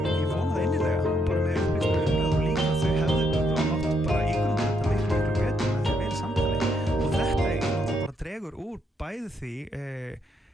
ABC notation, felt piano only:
X:1
M:4/4
L:1/8
Q:1/4=119
K:Ebmix
V:1 name="Felt piano"
[=A,EFc] [A,EFe] [A,EFc] [A,EFc] [A,EFe] [A,EFc] [A,EFG] [A,EFc] | [B,EGd] [B,EGe] [B,EGd] [B,EGd] [B,EGc] [B,EGe] [B,EGd] [B,EGe] | [A,EFc] [A,EFc] [A,EFA] [A,EFG] [A,EFc] [A,EFc] [A,EFc] [B,EGd]- | [B,EGd] [B,EGd] [B,EGc] [B,EGd] [B,EGd] [B,EGd] [B,EGd] [B,EGd] |]
V:2 name="Felt piano" clef=bass
z8 | E,3 z4 z | A,,3 z4 G,,- | G,,2 z6 |]